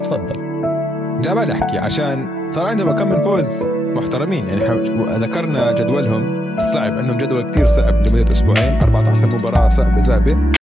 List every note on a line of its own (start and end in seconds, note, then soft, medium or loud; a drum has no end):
0.00 7.53 D3 medium
0.00 7.53 F#3 medium
0.00 7.53 A3 medium
0.00 7.53 E4 medium
0.00 3.56 A4 medium
0.00 0.10 D5 medium
0.63 1.10 E5 medium
1.61 2.08 F#5 medium
2.86 3.10 E5 medium
3.11 3.34 D5 medium
3.36 3.59 C#5 medium
3.60 7.53 B4 medium
3.60 4.07 B4 medium
4.60 5.06 C#5 medium
5.58 6.05 D5 medium
6.57 7.53 E5 medium
7.57 8.45 A1 loud
7.57 10.56 F#3 medium
7.57 10.56 A3 medium
7.57 10.56 D4 medium
7.57 9.53 F#4 medium
7.57 8.04 D5 loud
7.57 kick loud
7.57 closed hi-hat medium
8.07 closed hi-hat medium
8.31 closed hi-hat medium
8.44 8.64 A2 loud
8.56 9.03 E5 medium
8.56 clap loud
8.56 closed hi-hat medium
8.62 8.80 A1 medium
8.81 9.29 A2 loud
8.81 kick medium
8.81 closed hi-hat medium
9.31 closed hi-hat medium
9.39 closed hi-hat medium
9.47 closed hi-hat medium
9.55 10.31 A1 loud
9.55 10.56 E4 medium
9.55 10.02 F#5 medium
9.55 kick loud
9.55 closed hi-hat medium
10.05 closed hi-hat medium
10.30 10.53 C#2 medium
10.30 closed hi-hat medium